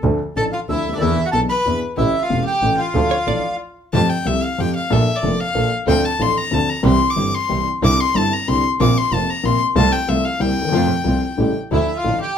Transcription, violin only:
0.37 A4
0.53 F4
0.70 E4
0.95 D4
1.01 E4
1.26 F#4
1.33 A4
1.49 B4
1.97 E4
2.21 F4
2.45 G4
2.78 F4
3.94 A5
4.10 G5
4.27 E5
4.43 F5
4.60 G5
4.76 F5
4.93 E5
5.16 D5
5.41 F5
5.88 G5
6.05 A5
6.22 C6
6.32 C6
6.37 A#5
6.54 A5
6.70 A#5
6.86 C6
7.10 D6
7.35 C6
7.84 D6
8.00 C6
8.17 A5
8.33 A#5
8.48 C6
8.81 D6
8.98 C6
9.14 A5
9.30 A#5
9.45 C6
9.77 A5
9.93 G5
10.09 E5
10.25 F5
10.41 G5
11.72 E4
11.97 F4
12.21 G4

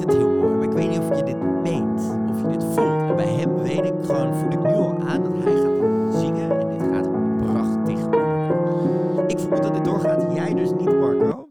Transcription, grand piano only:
0.08 F#2
0.41 A2
0.75 E3
1.41 F#2
1.75 A2
2.10 A2
2.44 E3
2.78 D#3
3.11 F3
3.45 F#3
4.12 D#3
4.45 F3
4.78 F3
5.13 F#3
5.47 F#2
5.80 A2
6.14 E3
6.80 F#2
7.14 A2
7.49 A2
7.84 E3
8.17 D#3
8.50 F3
8.84 F#3
9.51 D#3
9.84 F3
10.18 F3
10.52 F#3
10.87 F#2
11.20 A2

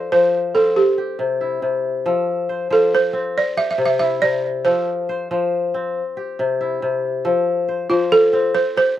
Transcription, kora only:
Already playing: F3 A4 C5
0.12 F3 C5
0.55 C4
0.98 G4
1.19 C3
1.41 E4
1.62 C3
2.06 F3 A4
2.49 C5
2.70 F3 C5
3.13 C4
3.57 G4
3.78 C3
4.00 E4
4.22 C3
4.65 F3 A4
5.09 C5
5.31 F3 C5
5.74 C4
6.17 G4
6.39 C3
6.61 E4
6.82 C3
7.25 F3 A4
7.68 C5
7.90 F3 C5
8.33 C4
8.77 G4

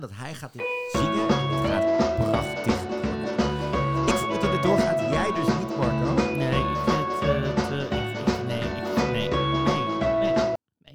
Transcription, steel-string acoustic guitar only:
0.94 A2 E3 A3 C#4 E4
1.15 A3 C#4 E4
1.28 E3 A3 C#4
1.50 A3 C#4 E4
1.63 A2 E3 A3 C#4 E4
1.85 A3 C#4 E4
1.98 E3 A3 C#4 E4
2.19 A3 C#4 E4
2.33 D3 A3 D4 F#4
2.54 A3 D4 F#4
2.68 D3 A3 D4 F#4
2.89 A3 D4 F#4
3.03 D3 A3 D4 F#4
3.24 A3 D4 F#4
3.38 D3 A3 D4 F#4
3.59 A3 D4 F#4
3.72 A2 E3 A3 C#4 E4
3.94 A3 C#4 E4
4.07 E3 A3 E4
4.29 A3 C#4 E4
4.43 A2 E3 A3 C#4 E4
4.64 A3 C#4 E4
4.77 E3 A3 C#4 E4
4.99 A3 C#4 E4
5.13 A2 E3 A3 C#4 E4
5.34 A3 C#4 E4
5.47 E3 A3 C#4 E4
5.68 A3 C#4 E4
5.82 A2 E3 A3 C#4 E4
6.03 A3 C#4 E4
6.17 E3 A3 C#4 E4
6.38 A3 C#4 E4
6.52 D3 A3 D4 F#4
6.73 A3 D4 F#4
6.86 D3 A3 D4 F#4
7.07 A3 D4 F#4
7.21 D3 A3 D4 F#4
7.43 A3 D4 F#4
7.56 D3 A3 D4 F#4
7.78 A3 D4 F#4
7.91 D3 A3 D4 F#4
8.13 A3 D4 F#4
8.26 D3 A3 D4 F#4
8.47 A3 D4 F#4
8.61 D3 A3 D4 F#4
8.82 A3 D4 F#4
8.96 D3 A3 D4 F#4
9.18 A3 D4 F#4
9.31 A2 E3 A3 C#4 E4
9.52 A3 C#4 E4
9.65 E3 A3 C#4 E4
9.87 A3 C#4 E4
10.01 A2 E3 A3 C#4 E4
10.21 A3 C#4 E4
10.35 E3 A3 C#4 E4

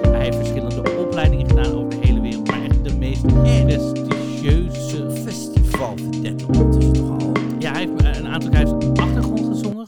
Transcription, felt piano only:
0.04 A3 C4 D4 F4 D5
0.84 F4 C5
1.50 D4 A#4
2.08 A3 C4 D4
3.24 C3 A#3
3.32 D#4 D5
6.49 C3 A#3
6.57 D#4 A4
8.54 C3 A#3 D#4
8.59 D5

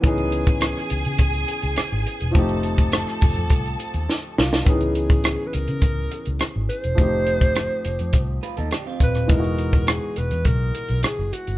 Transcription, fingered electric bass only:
0.04 C#2
0.91 C#2
1.06 C#3
1.19 C#2
1.63 C#2
1.78 muted fingered electric bass stroke
1.92 G#1
2.22 E1
2.36 F1
3.23 F1
3.37 F2
3.51 C2
3.94 D#2
4.38 C2
4.67 C#2
5.55 C#2
5.69 C#3
5.83 C#2
6.27 C#2
6.56 G#1
6.85 E1
6.99 F1
7.85 F1
8.00 F2
8.14 C2
8.58 D#2
9.01 D#1
9.30 E1
10.18 E1
10.32 E2
10.46 B1
10.90 B1
11.04 muted fingered electric bass stroke
11.19 F#1
11.48 G1

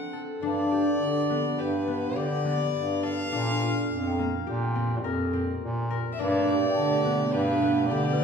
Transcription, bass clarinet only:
0.42 G2
1.00 D3
1.59 G2
2.16 D3
2.74 G2
3.33 A#2
3.90 F2
4.48 A#2
5.04 F2
5.62 A#2
6.20 G2
6.77 D3
7.34 G2
7.91 D3

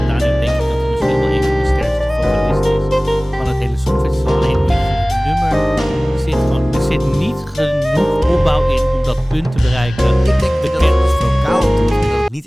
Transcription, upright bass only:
Already playing: C2
1.00 C2
1.81 A#1
2.22 G1
3.45 C2
4.68 G1
5.90 C2
6.73 A#1
7.13 G1
8.36 F1
9.44 muted upright bass stroke
9.58 A#1
9.98 C2
10.39 D#2
10.79 C#2
11.20 C2
11.48 muted upright bass stroke
11.61 G#1
12.02 C#2

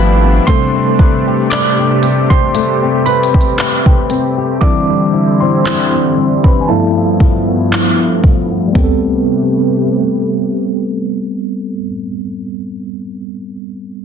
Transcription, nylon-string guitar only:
Already playing: G2 F3 B3 E4
0.24 B3
0.48 A3 B4
0.76 C4
1.00 B4
1.27 G4
1.51 B4
1.79 G4
2.03 C4
2.31 G4
2.55 A3 B4
2.83 C4
3.06 B4
3.34 G4
3.58 B4
3.86 G4
4.10 C4
4.38 G4
4.62 D3 E4
4.89 G3
5.13 E4
5.41 C4
5.65 E4
5.93 C4
6.17 G3
6.45 C4
6.69 G2 E4
6.96 F3
7.20 E4
7.48 B3
7.72 E4
8.00 B3
8.24 F3
8.52 B3
8.73 A3 C4
8.78 G4 B4

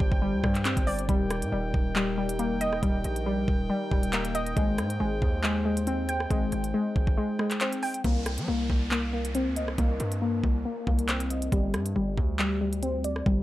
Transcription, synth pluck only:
Already playing: G3 C4 D5
0.22 G3
0.44 G3
0.65 C4
0.87 D5
1.09 G3
1.52 G3
1.96 G3
2.17 G3
2.39 A#3
2.61 D#5
2.83 G3
3.26 G3
3.70 G3
3.91 G3
4.13 A#3
4.35 D#5
4.57 G#3
5.00 G#3
5.44 G#3
5.65 G#3
5.87 C4
6.09 G5
6.31 G#3
6.74 G#3
7.18 G#3
7.39 G#3
7.61 C4
7.83 G5
8.04 A#3
8.48 A#3
8.91 A#3
9.13 A#3
9.35 C4
9.57 D#5
9.78 A#3
10.22 A#3
10.65 A#3
10.87 A#3
11.09 C4
11.31 D#5
11.52 G3
11.96 G3
12.39 G3
12.61 G3
12.83 C4
13.04 D5
13.26 G3

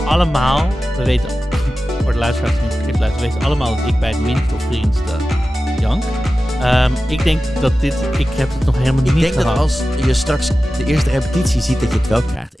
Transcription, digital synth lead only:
Already playing: F#5
0.11 E5
0.35 D5
0.82 D5
1.53 B4
2.00 D5
2.48 D5
2.95 F#5
3.42 A5
3.66 F#5
5.31 G5
5.55 F#5
5.78 F#5
6.73 E5
7.20 C#5
7.67 C#5
9.09 B4
9.56 D5
10.03 D5
10.27 D5

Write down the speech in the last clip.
allemaal, we weten, voor de luisteraars die nu voor het eerst luisteren, we weten allemaal dat ik bij het minste of vriendste jank. Ehm, ik denk dat dit... Ik heb het nog helemaal Ik niet denk gehad. dat als je straks de eerste repetitie ziet, dat je het wel krijgt.